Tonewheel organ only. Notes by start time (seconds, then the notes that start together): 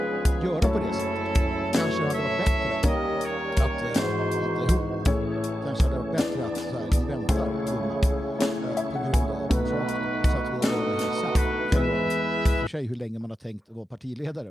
Already playing: F3 G#3 B3 C#4 G#4
0.61 F#3 A3 E4 A4
2.84 G3 A#3 D#4 A#4
3.95 E3 G#3 F#4 C5
5.06 A3 C#4 G#4 C#5
6.17 B3 D4 G#4 D5
7.28 C#3 A3 C#4 E4 C#5
9.51 A3 B3 D#4 F#4 B4
11.71 G#3 E4